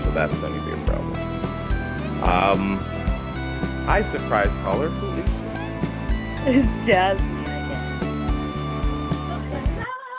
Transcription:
Already playing: overdriven electric guitar A3 C4 F#4, lead electric guitar E5
0.04 fingered electric bass D2, overdriven electric guitar D3 A3 C4 F#4, kick
0.31 fingered electric bass D#2, overdriven electric guitar D3 A3 C4, lead electric guitar D5, snare, open hi-hat
0.35 overdriven electric guitar F#4
0.46 overdriven electric guitar A3 C4 F#4
0.59 overdriven electric guitar C4, muted overdriven electric guitar stroke
0.72 overdriven electric guitar A3 C4 F#4
0.86 fingered electric bass E1, overdriven electric guitar E3 G3 B3 E4, kick, open hi-hat
1.13 fingered electric bass E1, overdriven electric guitar E3 G3 B3, lead electric guitar E5
1.17 overdriven electric guitar E4
1.42 fingered electric bass E1, overdriven electric guitar E3 G3 B3 E4, snare, open hi-hat
1.54 overdriven electric guitar G3 B3 E4
1.67 fingered electric bass E1, overdriven electric guitar E3 G3 B3, lead electric guitar G5, kick
1.71 overdriven electric guitar E4
1.82 overdriven electric guitar G3 B3 E4
1.95 fingered electric bass D2, overdriven electric guitar G3, lead electric guitar E5, open hi-hat
2.10 overdriven electric guitar G3 B3 E4
2.23 fingered electric bass E1, overdriven electric guitar E3 G3 B3 E4, kick, snare
2.51 fingered electric bass E1, overdriven electric guitar E3 G3 B3 E4, snare, open hi-hat
2.66 overdriven electric guitar G3 B3 E4
2.79 fingered electric bass E1, overdriven electric guitar B3, muted overdriven electric guitar stroke
2.93 overdriven electric guitar G3 B3 E4
3.05 fingered electric bass C2, overdriven electric guitar C3 E3 G3 C4 E4, lead electric guitar E5, kick, open hi-hat
3.33 fingered electric bass C2, overdriven electric guitar E3 G3 C4 E4, lead electric guitar F#5
3.60 fingered electric bass C2, overdriven electric guitar C3 E3 G3 C4 E4, snare, open hi-hat
3.76 overdriven electric guitar G3 C4 E4
3.88 overdriven electric guitar E3 G3 A3 C4 E4, lead electric guitar F#5, kick
4.02 overdriven electric guitar G3 C4 E4
4.17 fingered electric bass C2, overdriven electric guitar G3, lead electric guitar E5, open hi-hat
4.29 overdriven electric guitar G3 C4 E4
4.43 fingered electric bass C2, overdriven electric guitar C3 E3 G3 C4 E4, kick, snare
4.70 fingered electric bass C2, overdriven electric guitar C3 E3 G3 C4 E4, lead electric guitar D5, snare, open hi-hat
4.84 overdriven electric guitar G3 C4 E4
4.99 overdriven electric guitar A3, muted overdriven electric guitar stroke
5.12 overdriven electric guitar G3 C4 E4
5.25 fingered electric bass A1, overdriven electric guitar A2 E3 A3 C4 E4, kick, crash
5.52 fingered electric bass A1, overdriven electric guitar E3 A3 C4 E4, lead electric guitar A5
5.80 fingered electric bass A1, overdriven electric guitar A2 E3 G3 A3 C4 E4, snare, open hi-hat
5.94 overdriven electric guitar A3 C4 E4
6.08 fingered electric bass A1, overdriven electric guitar E3 A3 C4 E4, lead electric guitar B5, kick
6.23 overdriven electric guitar A3 C4 E4
6.36 fingered electric bass G1, overdriven electric guitar G3, lead electric guitar A5, open hi-hat
6.49 overdriven electric guitar A3 C4 E4
6.64 fingered electric bass A1, overdriven electric guitar E3 A3 C4 E4, kick
6.91 fingered electric bass A1, overdriven electric guitar A2 E3 G3 A3 C4 E4, snare, open hi-hat
7.05 overdriven electric guitar A3 C4 E4
7.18 fingered electric bass D2, overdriven electric guitar D3 A3 C4 F#4, kick
7.32 overdriven electric guitar A3 C4 F#4
7.46 fingered electric bass D2, overdriven electric guitar D3 A3 C4 F#4, lead electric guitar F#5, open hi-hat
7.73 fingered electric bass D2, overdriven electric guitar D3 A3 C4 F#4
8.00 fingered electric bass D2, overdriven electric guitar D3 A3 C4 F#4, lead electric guitar E5, snare, open hi-hat
8.14 overdriven electric guitar A3 C4 F#4
8.28 overdriven electric guitar D3 A3 C4 F#4, lead electric guitar D5, kick
8.43 overdriven electric guitar A3 C4 F#4
8.55 fingered electric bass D2, overdriven electric guitar A3, open hi-hat
8.70 overdriven electric guitar A3 C4 F#4
8.83 fingered electric bass D2, overdriven electric guitar D3 A3 C4, kick
8.87 overdriven electric guitar F#4
9.10 fingered electric bass D2, overdriven electric guitar D3 A3 C4 F#4, snare, open hi-hat
9.24 overdriven electric guitar A3 C4 F#4
9.38 overdriven electric guitar C4, muted overdriven electric guitar stroke
9.52 overdriven electric guitar A3 C4 F#4
9.65 fingered electric bass E1, overdriven electric guitar E3 G3 B3, kick, open hi-hat
9.70 overdriven electric guitar E4

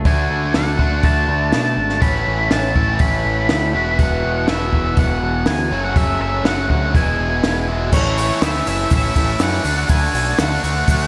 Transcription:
0.05 picked electric bass D2, overdriven electric guitar D3 A3 D4 F#4, lead electric guitar G#5, kick, open hi-hat
0.30 picked electric bass D2
0.54 picked electric bass D2, lead electric guitar F#5, snare, open hi-hat
0.78 picked electric bass D2, overdriven electric guitar D3 A3 D4 F#4, kick
1.03 picked electric bass D2, lead electric guitar A5, kick, open hi-hat
1.28 picked electric bass D2
1.52 picked electric bass B2, lead electric guitar A5, snare, open hi-hat
1.77 picked electric bass G#1
1.90 snare
2.01 picked electric bass A1, overdriven electric guitar A2 E3 A3 C#4 E4, lead electric guitar B5, kick, open hi-hat
2.27 picked electric bass A1
2.51 picked electric bass A1, lead electric guitar A5, snare, open hi-hat
2.76 picked electric bass A1, overdriven electric guitar A2 E3 A3 C#4 E4, kick
2.99 picked electric bass A1, lead electric guitar B5, kick, open hi-hat
3.25 picked electric bass A1
3.49 picked electric bass D2, lead electric guitar B5, snare, open hi-hat
3.74 picked electric bass E1, overdriven electric guitar E2 B2 E3 B3 E4 F#4
3.99 picked electric bass E1, lead electric guitar F#5, kick, open hi-hat
4.24 picked electric bass E1
4.48 picked electric bass E1, overdriven electric guitar E2 B2 E3 B3 E4 F#4, lead electric guitar E5, snare, open hi-hat
4.73 picked electric bass E1, kick
4.97 picked electric bass E1, lead electric guitar F#5, kick, open hi-hat
5.22 picked electric bass E1
5.46 picked electric bass D2, lead electric guitar G#5, snare, open hi-hat
5.71 picked electric bass F#1, overdriven electric guitar F#2 C#3 F#3 A3 C#4 F#4
5.85 lead electric guitar F#5
5.96 picked electric bass F#1, lead electric guitar E5, kick, open hi-hat
6.20 picked electric bass F#1, lead electric guitar E5
6.44 picked electric bass F#1, overdriven electric guitar F#2 C#3 F#3 A3 C#4 F#4, lead electric guitar F#5, snare, open hi-hat
6.70 picked electric bass D2, lead electric guitar F#5, kick
6.94 picked electric bass E1, overdriven electric guitar E2 B2 E3 G#3 B3 E4, lead electric guitar G#5, kick, open hi-hat
7.19 picked electric bass E1
7.44 picked electric bass E1, snare, open hi-hat
7.68 overdriven electric guitar E2 B2 E3 G#3 B3 E4
7.92 picked electric bass A1, overdriven electric guitar A2 E3 A3 C#4 E4, lead electric guitar C#5, kick, crash, shaker
8.06 shaker
8.17 overdriven electric guitar A3 C#4 E4, open hi-hat, shaker
8.42 picked electric bass D2, overdriven electric guitar A2 E3 A3 C#4 E4, lead electric guitar E5, snare, open hi-hat, shaker
8.66 picked electric bass F#1, overdriven electric guitar A3 C#4 E4, lead electric guitar E5, open hi-hat, shaker
8.79 shaker
8.90 picked electric bass A1, lead electric guitar E5, kick, open hi-hat, shaker
9.03 shaker
9.15 picked electric bass A1, overdriven electric guitar A3 C#4 E4, kick, open hi-hat, shaker
9.27 shaker
9.39 picked electric bass F#2, overdriven electric guitar E3 A3 C#4 E4, lead electric guitar F#5, snare, open hi-hat, shaker
9.64 picked electric bass D2, overdriven electric guitar D3 A3 D4 F#4, open hi-hat, shaker
9.77 shaker
9.89 picked electric bass D2, overdriven electric guitar D3 A3 D4 F#4, lead electric guitar G#5, kick, open hi-hat, shaker
10.02 shaker
10.14 picked electric bass B1, overdriven electric guitar A3 D4 F#4, open hi-hat, shaker
10.38 picked electric bass D2, overdriven electric guitar D3 A3 D4 F#4, lead electric guitar F#5, snare, open hi-hat, shaker
10.62 picked electric bass D2, overdriven electric guitar A3 D4 F#4, open hi-hat, shaker
10.77 shaker
10.88 picked electric bass D2, kick, open hi-hat, shaker
11.00 shaker

